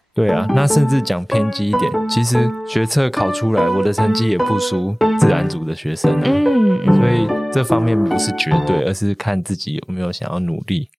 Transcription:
0.29 0.40 A3 medium
0.29 0.40 A4 medium
0.29 0.40 A5 medium
0.49 0.61 G3 medium
0.49 0.61 G4 medium
0.49 0.61 G5 medium
0.70 1.04 A3 medium
0.70 1.04 A4 medium
0.70 1.04 A5 medium
1.32 1.54 C#4 medium
1.32 1.54 C#5 medium
1.32 1.54 C#6 medium
1.73 1.84 B3 medium
1.73 1.84 B4 medium
1.73 1.84 B5 medium
1.94 2.16 A3 medium
1.94 2.16 A4 medium
1.94 2.16 A5 medium
2.35 2.80 A3 medium
2.35 2.80 A4 medium
2.35 2.80 A5 medium
3.17 3.39 D4 medium
3.17 3.39 D5 medium
3.17 3.39 D6 medium
3.57 3.80 B3 medium
3.57 3.80 B4 medium
3.57 3.80 B5 medium
3.98 4.21 A3 medium
3.98 4.20 A4 medium
3.98 4.20 A5 medium
4.39 4.73 B3 medium
4.39 4.73 B4 medium
4.39 4.73 B5 medium
5.01 5.12 A3 medium
5.01 5.12 A4 medium
5.01 5.12 A5 medium
5.21 5.44 D3 medium
5.21 5.44 B3 medium
5.21 5.44 D4 medium
5.21 5.44 G4 medium
6.04 6.27 D3 medium
6.04 6.27 B3 medium
6.04 6.27 D4 medium
6.04 6.27 G4 medium
6.46 6.79 B4 medium
6.87 7.23 D2 medium
6.87 7.23 D3 medium
6.87 7.20 A4 medium
7.29 7.52 A3 soft
7.29 7.52 D4 soft
7.29 7.52 F#4 soft
7.29 8.07 D5 medium
7.69 8.04 A1 medium
7.69 8.05 A2 medium
8.11 8.33 A3 soft
8.11 8.34 D4 soft
8.11 8.34 F#4 soft
8.11 8.43 F#5 medium
8.51 8.80 D2 medium
8.51 8.80 D3 medium
8.51 8.80 A5 medium

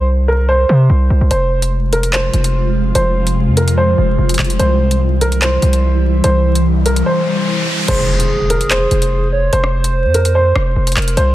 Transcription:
0.00 0.65 C2 loud
0.28 0.46 A#4 medium
0.49 1.27 C5 medium
0.69 0.89 C3 loud
0.90 1.09 C2 loud
1.10 1.21 C2 loud
1.21 1.30 C2 loud
1.31 2.30 F1 loud
1.31 7.84 C3 medium
1.31 4.56 F3 medium
1.31 4.56 G#3 medium
1.31 4.56 F4 medium
1.31 1.69 C5 loud
1.31 closed hi-hat medium
1.62 closed hi-hat medium
1.93 2.10 A#4 medium
1.93 closed hi-hat medium
2.03 closed hi-hat medium
2.13 2.91 C5 medium
2.13 clap loud
2.13 closed hi-hat medium
2.34 2.93 F1 loud
2.34 closed hi-hat medium
2.44 closed hi-hat medium
2.95 3.49 F1 loud
2.95 3.34 C5 medium
2.95 closed hi-hat medium
3.27 closed hi-hat medium
3.47 3.95 F2 loud
3.57 3.75 A#4 medium
3.57 closed hi-hat medium
3.68 closed hi-hat medium
3.77 4.56 C5 medium
3.98 4.18 F1 loud
4.18 4.38 F1 loud
4.29 closed hi-hat medium
4.34 closed hi-hat medium
4.39 4.59 F1 loud
4.39 clap loud
4.39 closed hi-hat medium
4.45 closed hi-hat soft
4.50 closed hi-hat medium
4.59 5.58 C2 loud
4.59 7.85 E3 medium
4.59 7.85 G3 medium
4.59 7.85 E4 loud
4.59 4.98 C5 loud
4.59 closed hi-hat medium
4.91 closed hi-hat medium
5.21 5.39 A#4 medium
5.21 closed hi-hat medium
5.32 closed hi-hat medium
5.42 6.20 C5 medium
5.42 clap loud
5.42 closed hi-hat medium
5.62 6.22 C2 loud
5.62 closed hi-hat medium
5.73 closed hi-hat medium
6.24 7.03 C2 loud
6.24 6.63 C5 loud
6.24 closed hi-hat medium
6.24 riser medium
6.55 closed hi-hat medium
6.86 7.03 A#4 medium
6.86 closed hi-hat medium
6.96 closed hi-hat medium
7.06 7.84 C5 medium
7.88 8.87 F1 loud
7.88 9.28 G#4 loud
7.88 8.27 C5 loud
7.88 closed hi-hat medium
7.88 crash loud
7.88 impact medium
8.20 closed hi-hat medium
8.50 8.68 A#4 medium
8.50 closed hi-hat loud
8.61 closed hi-hat medium
8.71 9.49 C5 medium
8.71 clap loud
8.71 closed hi-hat medium
8.91 9.50 F1 loud
8.91 closed hi-hat medium
9.02 closed hi-hat medium
9.32 9.52 C#5 medium
9.53 10.06 F1 loud
9.53 9.91 C5 loud
9.53 10.93 C5 loud
9.53 closed hi-hat medium
9.64 cross-stick medium
9.84 closed hi-hat medium
10.05 10.53 F2 loud
10.14 10.32 A#4 medium
10.14 closed hi-hat medium
10.25 closed hi-hat medium
10.35 11.13 C5 medium
10.56 10.75 F1 loud
10.56 cross-stick loud
10.76 10.96 F1 loud
10.87 closed hi-hat medium
10.92 closed hi-hat medium
10.96 11.16 F1 loud
10.96 11.16 A#4 medium
10.96 clap loud
10.96 closed hi-hat medium
11.02 closed hi-hat soft
11.08 closed hi-hat medium
11.17 11.34 C2 loud
11.17 11.34 C5 loud
11.17 closed hi-hat medium

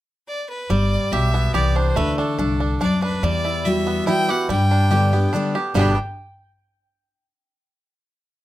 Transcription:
0.28 0.48 D5 medium
0.49 0.72 B4 medium
0.70 0.95 G1 medium
0.70 1.30 G3 medium
0.70 1.50 G3 medium
0.70 1.14 D5 loud
1.12 1.48 B1 medium
1.12 1.53 B2 medium
1.12 1.53 G4 medium
1.12 1.54 E5 medium
1.34 1.93 B3 medium
1.54 1.90 C2 medium
1.54 1.95 E3 medium
1.54 1.96 G4 medium
1.54 1.77 D5 medium
1.76 1.96 D4 medium
1.76 1.97 C5 medium
1.96 2.21 D2 medium
1.96 2.77 D3 medium
1.96 2.56 A3 medium
1.96 2.18 B4 loud
2.18 2.37 D4 medium
2.18 2.77 A4 medium
2.38 2.74 C2 medium
2.38 2.79 G2 medium
2.38 2.59 D4 medium
2.60 2.80 D4 medium
2.80 3.16 D2 medium
2.80 3.21 F#2 medium
2.80 3.01 D4 medium
2.80 3.02 D5 medium
3.02 3.23 D4 medium
3.02 3.25 B4 medium
3.22 3.98 E2 medium
3.22 4.03 E2 loud
3.22 4.49 G3 medium
3.22 3.66 D5 loud
3.45 4.03 E4 medium
3.65 4.05 E3 medium
3.65 4.06 G3 medium
3.65 4.06 B3 medium
3.65 4.06 F#4 medium
3.65 4.07 E5 medium
3.87 5.12 B3 medium
4.07 4.28 E3 medium
4.07 4.29 G3 medium
4.07 4.29 B3 medium
4.07 4.49 E4 medium
4.07 4.27 F#4 loud
4.07 4.31 G5 loud
4.29 4.49 B3 soft
4.29 4.48 F#4 medium
4.29 4.90 G4 medium
4.29 4.50 F#5 loud
4.49 5.24 G2 medium
4.49 5.29 G2 loud
4.49 5.09 G3 medium
4.49 5.30 G5 loud
4.71 5.29 D4 medium
4.91 5.12 D3 medium
4.91 5.12 G3 medium
4.91 5.13 B3 medium
4.91 5.50 G4 medium
4.91 5.12 G4 medium
5.13 5.71 B3 medium
5.13 5.33 B3 soft
5.13 5.32 G4 medium
5.33 5.54 D3 medium
5.33 5.55 G3 medium
5.33 5.55 B3 medium
5.33 5.75 D4 medium
5.33 5.54 G4 loud
5.55 5.75 B3 soft
5.55 5.74 G4 medium
5.55 5.75 G4 medium
5.74 5.95 G1 loud
5.74 5.92 G2 medium
5.74 5.92 B2 medium
5.74 5.93 D3 medium
5.74 5.95 G3 medium
5.74 5.93 G3 medium
5.74 5.93 B3 loud
5.74 5.96 B3 medium
5.74 5.93 G4 loud
5.74 5.96 G5 medium
5.79 5.97 D4 medium
5.79 5.99 G4 medium

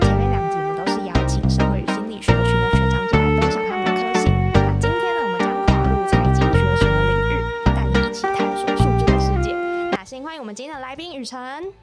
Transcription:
0.01 0.36 G1 loud
0.01 0.81 G3 medium
0.01 0.81 A#3 medium
0.01 0.81 D4 medium
0.01 1.16 G4 loud
0.01 0.81 A#4 loud
0.86 1.13 G3 medium
0.86 1.13 A#3 medium
0.86 1.13 D4 medium
0.86 1.13 A#4 medium
1.15 1.37 C2 loud
1.15 1.33 G3 loud
1.15 1.33 C4 medium
1.15 1.33 D#4 medium
1.15 1.33 A#4 loud
1.43 1.78 C2 medium
1.59 1.74 G3 medium
1.59 1.74 C4 medium
1.59 1.74 D#4 medium
1.59 1.74 A#4 medium
1.88 2.02 G3 medium
1.88 2.02 C4 medium
1.88 2.02 D#4 medium
1.88 2.02 A#4 medium
2.28 2.63 A#1 loud
2.28 3.07 F3 medium
2.28 3.07 C4 medium
2.28 3.08 D4 medium
2.28 3.08 A#4 loud
2.28 3.10 A#4 loud
2.73 2.95 C2 medium
3.13 3.48 D2 loud
3.13 3.39 F#3 medium
3.13 3.40 A3 medium
3.13 3.40 D4 medium
3.13 3.40 A4 medium
3.13 3.72 A4 loud
3.41 3.60 F#3 loud
3.41 3.60 A3 medium
3.41 3.60 D4 medium
3.41 3.60 A4 loud
3.71 4.54 F#4 loud
3.86 4.00 F#3 medium
3.86 4.00 A3 medium
3.86 4.01 D4 medium
3.86 4.01 A4 medium
4.14 4.29 F#3 medium
4.14 4.29 A3 medium
4.14 4.29 D4 medium
4.14 4.29 A4 medium
4.26 4.48 F#1 loud
4.54 4.89 G1 loud
4.54 5.34 G3 medium
4.54 5.34 A#3 medium
4.54 5.34 D4 medium
4.54 4.68 G4 loud
4.54 5.34 A#4 loud
4.83 5.42 A#4 loud
5.39 5.66 G3 medium
5.39 5.66 A#3 medium
5.39 5.66 D4 medium
5.39 6.53 G4 medium
5.39 5.66 A#4 medium
5.68 5.81 C2 loud
5.68 5.86 G3 loud
5.68 5.86 C4 medium
5.68 5.86 D#4 medium
5.68 5.86 A#4 loud
5.84 5.93 C2 medium
6.12 6.22 A#1 medium
6.12 6.27 G3 medium
6.12 6.27 C4 medium
6.12 6.27 D#4 medium
6.12 6.27 A#4 medium
6.24 6.46 C2 medium
6.41 6.55 G3 medium
6.41 6.55 C4 medium
6.41 6.55 D#4 medium
6.41 6.55 A#4 medium
6.53 6.75 F1 medium
6.53 7.91 A#4 loud
6.81 7.26 G1 loud
6.81 7.60 G3 medium
6.81 7.60 A#3 medium
6.81 7.60 D4 medium
6.81 7.61 A#4 loud
7.26 7.48 A#1 medium
7.66 8.00 C2 loud
7.66 7.92 G3 medium
7.66 7.92 A#3 medium
7.66 7.93 D4 medium
7.66 7.93 A#4 medium
7.94 8.12 G3 loud
7.94 8.12 A#3 medium
7.94 8.13 D4 medium
7.94 8.13 A#4 loud
7.94 8.08 A#4 loud
8.23 8.76 G4 loud
8.39 8.53 G3 medium
8.39 8.53 A#3 medium
8.39 8.53 D4 medium
8.39 8.54 A#4 medium
8.67 8.82 G3 medium
8.67 8.82 A#3 medium
8.67 8.82 D4 medium
8.67 8.82 A#4 medium
8.79 9.01 A#1 medium
8.79 9.38 G4 loud
9.07 9.42 C2 loud
9.07 9.87 G3 medium
9.07 9.87 C4 medium
9.07 9.87 D#4 medium
9.07 9.87 C5 loud
9.36 9.95 F4 medium
9.92 9.96 G3 medium
9.92 9.96 C4 medium
9.92 9.96 D#4 medium

